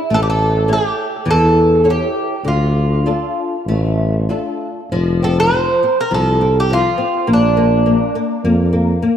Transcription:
Already playing: E4
0.10 A1 A3
0.14 A4
0.23 G4
0.30 A4
0.68 E4 A4 C#5
0.73 G4
1.25 E2 E3
1.31 A4
1.84 E4 A4 C#5
1.90 G4
2.45 D2 D3 F4
3.06 D4 F4 A4
3.67 A1 A3
4.29 D4 F4 A4
4.91 F1 F3
5.23 C4 A4
5.40 C5
5.83 C4
6.01 A#4
6.11 C2 F3 A4
6.41 C4
6.60 G4
6.70 F3 F4
6.98 C4
7.27 A#1 A#3
7.33 D4
7.57 A#3
7.86 A#3
8.15 A#3
8.45 F2 A#3
8.73 A#3
9.02 A#3

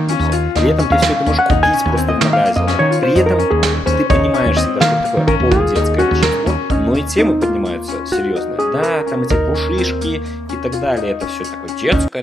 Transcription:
Already playing: D#3
0.08 C#4, closed hi-hat
0.19 D#2
0.32 F4, closed hi-hat
0.55 D#2 D#4, snare, closed hi-hat
0.79 C#4, closed hi-hat
0.90 D#2 F5
1.02 snare, closed hi-hat
1.26 D#2 C#4, closed hi-hat
1.39 F#5
1.50 D#2 D#4, kick, closed hi-hat
1.63 G#5
1.73 C#4, closed hi-hat
1.86 D#2
1.97 C4, closed hi-hat
2.09 D#5
2.21 D#3 A#3, snare, closed hi-hat
2.33 F5
2.45 closed hi-hat
2.56 F2 D#5
2.67 C#4, snare, closed hi-hat
2.79 D#3 C#5
2.91 F4, closed hi-hat
3.03 C5
3.15 F2 D#4, closed hi-hat
3.26 A#4
3.39 C#4, closed hi-hat
3.50 D#2 G#4
3.63 snare, closed hi-hat
3.86 D#2 C#4 C5, closed hi-hat
4.10 D#2 D#4 C#5, kick, closed hi-hat
4.34 C#4, closed hi-hat
4.46 D#2
4.57 C4 D#5, closed hi-hat
4.80 D#3 A#3 F5, snare, closed hi-hat
5.05 closed hi-hat
5.17 D#3
5.27 C#4 A#4, kick, closed hi-hat
5.40 D#2
5.51 F4 G#4, kick, closed hi-hat
5.75 D#2 D#4, snare, closed hi-hat
5.98 C#4 F#4, closed hi-hat
6.11 D#2
6.23 A#4, snare, closed hi-hat
6.46 D#2 C#4, closed hi-hat
6.70 D#2 C#4 D#4, kick, closed hi-hat
6.94 C#4, closed hi-hat
7.17 C4 D#4, closed hi-hat
7.41 A#3 F4, closed hi-hat
7.65 closed hi-hat
7.88 C#4, closed hi-hat
8.12 F4 F#4, closed hi-hat
8.36 D#4, closed hi-hat
8.59 C#4 G#4, closed hi-hat
8.83 A#4, closed hi-hat
9.06 C#4, closed hi-hat
9.30 D#2 D#4 A#4, kick, closed hi-hat
9.54 C#4, closed hi-hat
9.78 C4, closed hi-hat
10.01 A#3, closed hi-hat
10.26 closed hi-hat
10.49 C#4, closed hi-hat
10.72 F4, closed hi-hat
10.96 D#4, closed hi-hat
11.20 C#4, closed hi-hat
11.44 closed hi-hat
11.68 C#4, closed hi-hat
11.92 D#2 C#4 D#4, kick, closed hi-hat

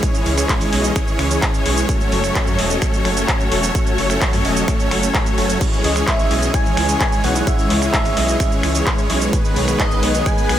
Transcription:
Already playing: G#3 C#4 E4 C#5
0.03 E3 G#3 C#4 G#4 C#5, kick, closed hi-hat, shaker
0.15 shaker
0.26 C#2, open hi-hat
0.38 E3 G#3 C#4 G#4 C#5, finger snap, closed hi-hat, shaker
0.49 kick, clap, closed hi-hat, shaker
0.61 G#1, open hi-hat, shaker
0.73 B1 E3 G#3 C#4 G#4 D#5, open hi-hat
0.84 closed hi-hat, shaker
0.96 E3 G#3 C#4 G#4 C#5, finger snap, kick, closed hi-hat, shaker
1.08 shaker
1.19 C#2, finger snap, open hi-hat
1.31 E3 G#3 C#4 G#4 C#5, closed hi-hat, shaker
1.42 kick, clap, closed hi-hat, shaker
1.54 shaker
1.66 B1 E3 G#3 C#4 G#4 C#5, open hi-hat
1.77 closed hi-hat, shaker
1.89 F#3 A3 C#4 F#4 A4 C#5, kick, closed hi-hat, shaker
2.01 shaker
2.12 F#1, open hi-hat
2.24 F#3 A3 C#4 A4 C#5, finger snap, closed hi-hat, shaker
2.35 kick, clap, closed hi-hat, shaker
2.47 F#2, shaker
2.59 E1 F#3 A3 C#4 A4 D#5, open hi-hat
2.70 closed hi-hat, shaker
2.82 F#3 A3 C#4 A4 C#5, finger snap, kick, closed hi-hat, shaker
2.94 shaker
3.05 F#1, finger snap, open hi-hat
3.17 F#3 A3 C#4 A4 C#5, closed hi-hat, shaker
3.28 kick, clap, closed hi-hat, shaker
3.40 shaker
3.52 E1 F#3 A3 C#4 A4 C#5, open hi-hat
3.63 closed hi-hat, shaker
3.75 F#3 A3 C#4 A4 C#5, kick, closed hi-hat, shaker
3.87 closed hi-hat, shaker
3.98 F#1, open hi-hat
4.10 F#3 A3 C#4 A4 C#5, finger snap, closed hi-hat, shaker
4.21 kick, clap, closed hi-hat, shaker
4.33 F#2, open hi-hat, shaker
4.45 E1 F#3 A3 C#4 A4 D#5, open hi-hat
4.56 closed hi-hat, shaker
4.68 F#3 A3 C#4 A4 C#5, finger snap, kick, closed hi-hat, shaker
4.80 closed hi-hat, shaker
4.91 F#1, finger snap, open hi-hat
5.03 F#3 A3 C#4 A4 C#5, closed hi-hat, shaker
5.15 kick, clap, closed hi-hat, shaker
5.26 closed hi-hat, shaker
5.38 F#1 F#3 A3 C#4 A4 C#5, open hi-hat
5.49 closed hi-hat, shaker
5.61 E3 G#3 C#4 E4 G#4 C#5, kick, closed hi-hat, crash, shaker
5.73 shaker
5.84 C#2 D#5, open hi-hat
5.96 E3 G#3 C#4 G#4 C#5, finger snap, closed hi-hat, shaker
6.07 E5, kick, clap, closed hi-hat, shaker
6.19 G#1, shaker
6.31 B1 E3 G#3 C#4 G#4 D#5, open hi-hat
6.42 closed hi-hat, shaker
6.54 E3 G#3 C#4 G#4 C#5 G#5, finger snap, kick, closed hi-hat, shaker
6.66 shaker
6.77 C#2, finger snap, open hi-hat
6.89 E3 G#3 C#4 G#4 C#5, closed hi-hat, shaker
7.01 kick, clap, closed hi-hat, shaker
7.12 shaker
7.24 B1 E3 G#3 C#4 G#4 C#5 F#5, open hi-hat
7.35 closed hi-hat, shaker
7.47 E3 G#3 C#4 G#4 C#5 E5, kick, closed hi-hat, shaker
7.59 shaker
7.70 C#2, open hi-hat
7.82 E3 G#3 C#4 G#4 C#5, finger snap, closed hi-hat, shaker
7.94 E5, kick, clap, closed hi-hat, shaker
8.05 G#1, open hi-hat, shaker
8.17 B1 E3 G#3 C#4 G#4 D#5, open hi-hat
8.28 closed hi-hat, shaker
8.40 E3 G#3 C#4 G#4 C#5, finger snap, kick, closed hi-hat, shaker
8.52 shaker
8.63 C#2, finger snap, open hi-hat
8.75 E3 G#3 C#4 G#4 C#5, closed hi-hat, shaker
8.87 kick, clap, closed hi-hat, shaker
8.98 shaker
9.10 B1 E3 G#3 C#4 G#4 C#5, open hi-hat
9.21 closed hi-hat, shaker
9.33 D#3 G#3 B3 D#4 G#4 B4, kick, closed hi-hat, shaker
9.45 shaker
9.56 B1 C#5, open hi-hat
9.68 D#3 G#3 B3 G#4 B4, finger snap, shaker
9.79 D#5, kick, clap, closed hi-hat, shaker
9.91 F#1, shaker
10.03 B1 D#3 G#3 B3 G#4 C#5, open hi-hat
10.14 closed hi-hat, shaker
10.26 D#3 G#3 B3 G#4 B4 G#5, finger snap, kick, closed hi-hat, shaker
10.38 shaker
10.49 B1, finger snap, open hi-hat

